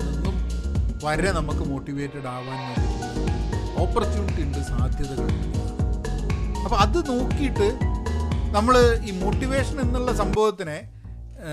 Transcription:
Already playing: F3 F#3 A#3 C#4 D#4 A#4 C#5 D#5 F#5 C#6 F6
0.00 A#1, shaker
0.13 closed hi-hat, shaker
0.25 finger snap, kick, closed hi-hat, high conga, shaker
0.38 closed hi-hat, shaker
0.50 open hi-hat, shaker
0.64 C#2, closed hi-hat, shaker
0.75 kick, closed hi-hat, low conga, shaker
0.89 closed hi-hat, high conga, shaker
1.00 open hi-hat, shaker
1.14 D#1 F3 F#3 C#4 D#4 A#4, closed hi-hat, shaker
1.26 finger snap, kick, closed hi-hat, shaker
1.39 shaker
1.50 D#2 F#3 C#4 D#4 F4 A#4, kick, cross-stick, open hi-hat, shaker
1.64 closed hi-hat, high conga, low conga, shaker
1.76 reverse cymbal
2.26 C#6
2.52 A#5
2.76 G#3 B3 D#4 F#4 G#4 A#4 F#5 G#5, kick, crash, downlifter, shaker
2.91 closed hi-hat, shaker
3.02 F#5, open hi-hat, shaker
3.15 G#1 G#3 B3 D#4 F#4 A#4, closed hi-hat, shaker
3.27 G#5, finger snap, kick, shaker
3.41 closed hi-hat, shaker
3.52 G#2 G#3 B3 D#4 F#4 A#4 A#5, kick, cross-stick, open hi-hat, shaker
3.66 closed hi-hat, shaker
3.77 G#3 B3 D#4 F#4 A#4 F5, kick, shaker
3.92 closed hi-hat, shaker
4.03 D#2 D#5, cross-stick, open hi-hat, shaker
4.17 closed hi-hat, shaker
4.28 finger snap, kick, shaker
4.42 shaker
4.53 F#5, open hi-hat, shaker
4.67 F#1 F#5, closed hi-hat, shaker
4.78 kick, shaker
4.92 closed hi-hat, shaker
5.04 open hi-hat, shaker
5.17 G#1 G#3 B3 D#4 F#4 A#4, closed hi-hat, shaker
5.29 finger snap, kick, shaker
5.43 closed hi-hat, shaker
5.54 G#2 G#3 B3 D#4 F#4 A#4, kick, open hi-hat, shaker
5.68 closed hi-hat, shaker
5.78 G#3 B3 D#4 F#4 A#4, kick, shaker
5.93 closed hi-hat, shaker
6.05 F#1, cross-stick, open hi-hat, shaker
6.18 G#1, closed hi-hat, shaker
6.30 C#6, finger snap, kick, shaker
6.44 shaker
6.55 B1 A#5, open hi-hat, shaker
6.69 F#1, closed hi-hat, shaker
6.80 G#5, kick, shaker
6.94 closed hi-hat, shaker
7.05 F#5, open hi-hat, shaker
7.19 G#1 G#3 B3 D#4 F#4 A#4, closed hi-hat, shaker
7.30 G#5, finger snap, kick, shaker
7.44 closed hi-hat, shaker
7.55 G#2 G#3 B3 D#4 F#4 A#4 A#5, kick, cross-stick, open hi-hat, shaker
7.70 closed hi-hat, shaker
7.80 G#3 A#3 B3 D#4 F#4 B5, kick, shaker
7.95 closed hi-hat, shaker
8.06 D#2 B5, cross-stick, open hi-hat, shaker
8.20 closed hi-hat, shaker
8.31 finger snap, kick, shaker
8.45 shaker
8.57 G#5, open hi-hat, shaker
8.70 F#1 F#5, closed hi-hat, shaker
8.82 kick, shaker
8.96 closed hi-hat, shaker
9.07 open hi-hat, shaker
9.20 G#1 G#3 B3 D#4 F#4 A#4, closed hi-hat, shaker
9.32 finger snap, kick, shaker
9.46 closed hi-hat, shaker
9.57 G#2 G#3 B3 D#4 F#4 A#4, kick, open hi-hat, shaker
9.71 closed hi-hat, shaker
9.82 G#3 B3 D#4 F#4 A#4, kick, shaker
9.96 closed hi-hat, shaker
10.07 F#1 G#3 B3 D#4 F#4 B4, cross-stick, open hi-hat, shaker
10.21 G#1 G#3 B3 D#4 F#4 A#4, closed hi-hat, shaker

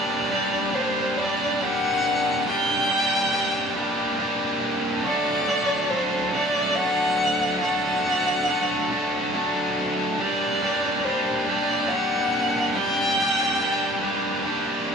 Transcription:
Already playing: G3 A#3 D4 G4 D5
0.30 G3 A#3 D4 G4
0.74 G3 A#3 D4 G4 C5
1.16 G3 A#3 D4 G4 D5
1.60 G3 A#3 D4 G4 F#5
2.46 G3 A#3 D4 G4 G5
2.90 G3 A#3 D4 G4
3.33 G3 A#3 D4 G4
3.76 G3 A#3 D4 G4
4.18 G3 A#3 D4 G4
5.04 F#3 A3 D4 A4 D5
5.47 F#3 A3 D4 A4
5.90 F#3 A3 D4 A4 C5
6.33 F#3 A3 D4 A4 D5
6.76 F#3 A3 D4 A4 F#5
7.62 F#3 A3 D4 A4 F#5
8.05 F#3 A3 D4 A4
8.48 F#3 A3 D4 A4
8.90 F#3 A3 D4 A4
9.34 F#3 A3 D4 A4
10.19 G3 A#3 D4 G4 D5
10.62 G3 A#3 D4 G4
11.05 G3 A#3 D4 G4 C5
11.47 G3 A#3 D4 G4 D5
11.89 G3 A#3 D4 G4 F#5
12.75 G3 A#3 D4 G4 G5
13.19 G3 A#3 D4 G4
13.60 G3 A#3 D4 G4
14.02 G3 A#3 D4 G4
14.45 G3 A#3 D4 G4

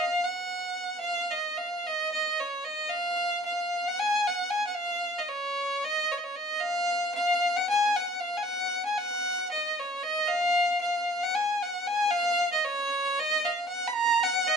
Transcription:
0.00 F5
0.25 F#5
1.01 F5
1.31 D#5
1.58 F5
1.87 D#5
2.12 D#5
2.40 C#5
2.65 D#5
2.90 F5
3.46 F5
3.88 F#5
4.00 G#5
4.27 F#5
4.51 G#5
4.67 F#5
4.75 F5
5.18 D#5
5.29 C#5
5.84 D#5
6.12 C#5
6.18 D#5
6.24 C#5
6.36 D#5
6.60 F5
7.15 F5
7.57 F#5
7.70 G#5
7.96 F#5
8.20 F5
8.37 G#5
8.43 F#5
8.86 G#5
8.98 F#5
9.52 D#5
9.79 C#5
10.03 D#5
10.28 F5
10.81 F5
11.23 F#5
11.35 G#5
11.63 F#5
11.87 G#5
12.11 F5
12.53 D#5
12.65 C#5
13.20 D#5
13.45 F5
13.68 F#5
13.88 B5
13.93 A#5
14.23 F#5
14.48 D#5

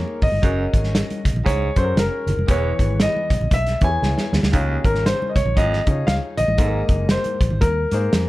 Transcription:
Already playing: A#3 D#4 G#4 A#4 C#5
0.07 muted conga
0.22 G#1 D#5, kick, open hi-hat, low conga
0.32 G1, high conga
0.42 F#1 F#2 C#4 F#4 G#4 A#4, kick, closed hi-hat, muted conga
0.74 G#1, kick, closed hi-hat
0.84 snare
0.95 snare, closed hi-hat
1.10 closed hi-hat, high conga
1.25 C2, kick, closed hi-hat
1.33 A#1, low conga
1.45 C#2 G#2 C#5, kick, closed hi-hat, high conga
1.62 muted conga
1.76 F#2 C#4 F#4 G#4 A4 C5, kick, closed hi-hat
1.84 A#4
1.96 F#1 A#4, snare, closed hi-hat, muted conga
2.27 F#1, closed hi-hat, low conga
2.37 F1, high conga
2.48 E1 E2 E3 B3 E4 G#4 B4 C#5, kick, closed hi-hat, muted conga, low conga
2.79 G#1, kick, closed hi-hat
2.91 high conga
3.00 D#5, snare, closed hi-hat
3.17 high conga
3.30 B1, kick, closed hi-hat
3.40 A#1, low conga
3.51 B1 E5, kick, closed hi-hat, high conga
3.66 snare, closed hi-hat
3.81 E2 B3 E4 G4 C#5 G#5, kick, closed hi-hat
3.89 G#4
4.02 C#2, snare, muted conga
4.18 snare, muted conga
4.33 D#2, snare, low conga
4.43 D2, snare, high conga
4.53 C#2 D#2 C#3 D#4 F4 G#4 C#5, kick, closed hi-hat, muted conga
4.84 G#1 A#4, kick, closed hi-hat
4.95 snare
5.06 C5, snare, closed hi-hat, muted conga
5.22 muted conga, high conga
5.29 D#5
5.36 C2 C#5, kick, closed hi-hat
5.45 A#1, low conga
5.56 G#1 F2 D#5, kick, closed hi-hat, muted conga, high conga
5.72 snare, muted conga
5.87 C#3 D#4 F4 G#4 C#5, kick, closed hi-hat
6.07 C#2 F5, snare, closed hi-hat, muted conga
6.37 A#1 D#5, closed hi-hat, low conga
6.48 A1, high conga
6.58 G#1 G#2 A#3 D#4 G#4 A4, kick, closed hi-hat, muted conga
6.66 A#4
6.89 F#1, kick, closed hi-hat
7.09 C5, snare, closed hi-hat
7.24 closed hi-hat, muted conga, high conga
7.40 A#1, kick, closed hi-hat
7.50 G#1, low conga
7.61 D#2 A#4, kick, closed hi-hat, high conga
7.91 G#2 A#3 D#4 G#4 C5, closed hi-hat
8.13 F2, snare, closed hi-hat

